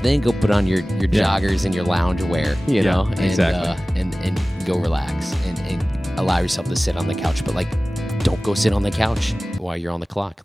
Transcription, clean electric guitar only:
X:1
M:4/4
L:1/16
Q:"Swing 16ths" 1/4=125
K:Ador
V:1 name="Clean electric guitar"
[G,CEB]2 [G,CEB] [CEB] [G,CEB]3 [CEB]2 [CEB] [G,CEB] C [G,CEB]2 [G,CEB] [CEB] | [F,CEA]2 [F,CEA] [CEA] [F,CEA]4- [F,CEA] [CEA] [F,CEA] [CEA] [F,CEA]2 [=F,B,EA] [B,EA] | [=F,EA]2 [F,B,EA] [B,EA] [F,B,EA]4- [F,B,EA] [B,EA] [F,B,EA]2 [EA]2 [F,B,EA] [B,EA] | [G,DEB]2 [G,DEB] [DEB] [G,DEB]4- [G,DEB] [DEB] [G,DEB]2 [G,DEB]2 [G,CEB] [CEB] |
[G,CEB]2 [G,CEB] [CEB] [G,CEB]3 [CEB]2 [CEB] [G,CEB]2 [G,CEB]2 [G,CEB] [EB] |]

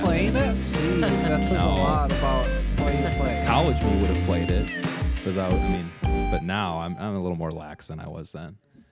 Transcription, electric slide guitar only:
X:1
M:4/4
L:1/16
Q:"Swing 16ths" 1/4=88
K:Gdor
V:1 name="Electric slide guitar"
z2 A2 B2 f4 e2 d2 c2 | f12 z4 | g z2 g2 z8 z3 |]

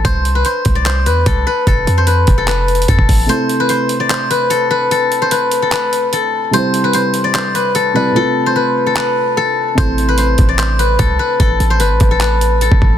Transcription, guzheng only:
X:1
M:4/4
L:1/16
Q:1/4=148
K:Am
V:1 name="Guzheng"
c3 B c3 d c2 B2 A2 B2 | A3 c B3 A B4 A2 z2 | c3 B c3 d c2 B2 A2 B2 | A3 c B3 A B4 A4 |
c3 B c3 d c2 B2 A2 B2 | A3 c B3 A B4 A2 z2 | c3 B c3 d c2 B2 A2 B2 | A3 c B3 A B4 A4 |]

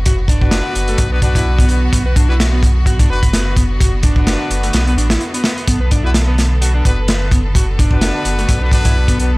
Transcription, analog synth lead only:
X:1
M:4/4
L:1/16
Q:"Swing 16ths" 1/4=128
K:Bm
V:1 name="Analog synth lead"
F z D4 z A, z B, D E z B,3 | B, B D E z B, z2 F D B4 B, z | F z D4 z A, z B, D E z B,3 | B, B D E z B, z2 F D B4 B, z |
F z D4 z A, z B, D E z B,3 |]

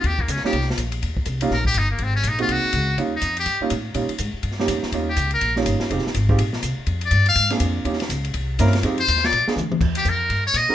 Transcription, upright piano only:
X:1
M:4/4
L:1/8
Q:"Swing" 1/4=246
K:Ebmix
V:1 name="Upright piano"
z3 [G,B,DEF] z4 | z3 [G,B,DEF] z4 | z3 [A,B,CE_G]3 z2 | [G,B,DEF] z4 [G,B,DEF] z2 |
[G,B,DEF] z4 [G,B,DEG]3 | [G,B,DEF] z4 [G,B,DEF]3 | [A,CEFG] z2 [A,CEFG] z4 | z4 z [B,C=DFA]3 |
[B,DEFG] z4 z [B,CD=EB] z | [A,CEFG] z4 [A,_C=DFA] z2 | z6 z [A,CE_GB] |]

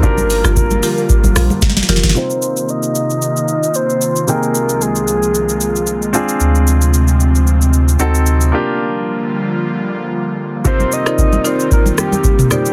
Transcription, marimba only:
X:1
M:4/4
L:1/16
Q:"Swing 16ths" 1/4=113
K:Cm
V:1 name="Marimba"
z3 [FGB] z2 [FGB] z6 z [FGB] z | z16 | z16 | z16 |
z16 | z3 [EFBcd] z2 [EFBcd] z6 z [EFBcd] z |]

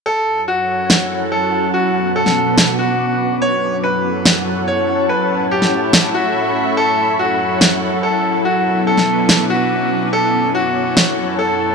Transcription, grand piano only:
X:1
M:4/4
L:1/8
Q:1/4=143
K:F#m
V:1 name="Grand piano"
A2 F4 A2 | F2 A3 F3 | c2 B4 c2 | B2 =G3 F3 |
A2 F4 A2 | F2 A3 F3 | A2 F4 A2 |]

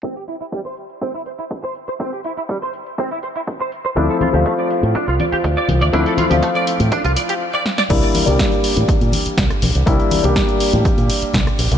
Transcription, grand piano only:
X:1
M:4/4
L:1/16
Q:1/4=122
K:Cmix
V:1 name="Grand piano"
z16 | z16 | [F,A,CE]3 [F,A,CF]12- [F,A,CF] | [F,A,CE]3 [F,A,CF]8- [F,A,CF] z4 |
[G,B,DE]3 [G,B,DG]12- [G,B,DG] | [G,B,DE]3 [G,B,DG]12- [G,B,DG] |]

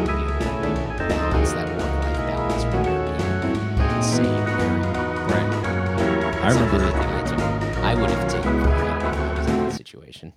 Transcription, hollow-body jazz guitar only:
X:1
M:4/4
L:1/8
Q:"Swing" 1/4=172
K:Elyd
V:1 name="Hollow-body jazz guitar"
z3 [D,=A,=D] z3 [E,^A,^DG] | z6 z [D,=A,CF]- | [D,=A,CF]2 z [F,=CE] z3 [E,B,D] | z2 [E,B,D] z4 z |
z2 [F,A,E=G] z4 z | z [D,A,C]3 z2 [D,A,C] z | [G,B,E] z4 z [=D,=A,=CF] z |]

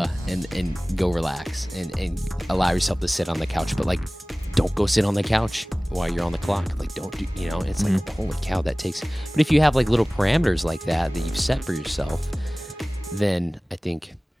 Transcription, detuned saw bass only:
X:1
M:4/4
L:1/8
Q:"Swing 16ths" 1/4=127
K:Fm
V:1 name="Detuned saw bass" clef=bass
F,,, z6 z | z6 z A,,, | F,,, z6 z | z3 F,, E,,, z2 F,,, |
F,,, z6 z | z6 z A,,, | F,,, z6 z |]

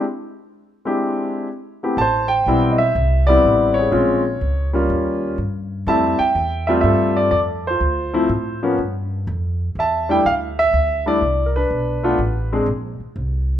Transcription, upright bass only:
X:1
M:4/4
L:1/8
Q:"Swing" 1/4=124
K:Am
V:1 name="Upright bass" clef=bass
z8 | A,,,2 B,,,2 C,,2 A,,,2 | _B,,,2 _D,,2 ^D,,2 G,,2 | F,, z E,,2 G,,2 F,,2 |
D,,2 A,,2 G,,2 F,,2 | E,,2 D,,2 D,,2 C,,2 | B,,,2 A,,,2 _B,,, z C,,2 |]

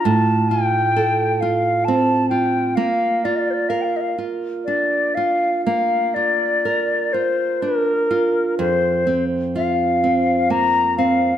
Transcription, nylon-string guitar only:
X:1
M:3/4
L:1/8
Q:1/4=63
K:Bb
V:1 name="Nylon-string guitar"
A,, F A F C F | B, F B F D F | B, F B F D F | F,, C F C B, C |]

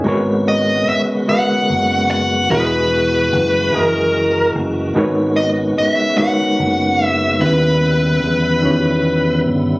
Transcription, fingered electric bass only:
X:1
M:6/8
L:1/8
Q:3/8=49
K:G#m
V:1 name="Fingered electric bass" clef=bass
G,,,2 z2 F,,,2 | E,,,2 F,,, F,,,2 F,,, | G,,,2 z2 F,,,2 | D,,2 E,, E,,2 =G,,, |]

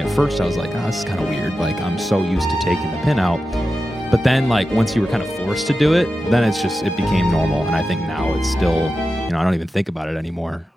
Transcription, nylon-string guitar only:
X:1
M:3/4
L:1/8
Q:"Swing" 1/4=155
K:Ab
V:1 name="Nylon-string guitar"
[A,,E,A,CEA]2 [A,CEA] [A,CEA] [A,CEA]2 | [A,,E,A,CEA]2 [A,CEA] [A,CEA] [A,CEA] [A,CEA] | [E,F,B,EG]2 [F,B,EG] [B,EG] [F,B,EG] [B,EG] | [E,F,B,EG]2 [F,B,EG] [B,EG] [F,B,EG] [B,EG] |
[A,CEB]2 [A,CEB] [CEB] [A,CEB] [CEB] | [A,CEB]2 [A,CEB] [CEB] [A,CEB] [CEB] | [A,,E,A,CEA]2 [A,CEA] [A,CEA] [A,CEA]2 | [C,G,B,=EG]2 [G,B,EG] [B,EG] [G,B,EG] [B,EG] |]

